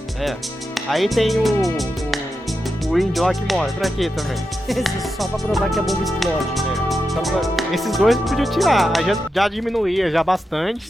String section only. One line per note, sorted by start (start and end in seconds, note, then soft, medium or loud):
0.00 5.50 C3 medium
0.08 2.79 A#3 medium
0.08 2.79 E4 medium
2.81 8.23 G4 medium
2.81 9.28 A4 medium
5.54 8.24 E4 medium
8.27 9.28 C3 medium
8.27 9.28 D4 medium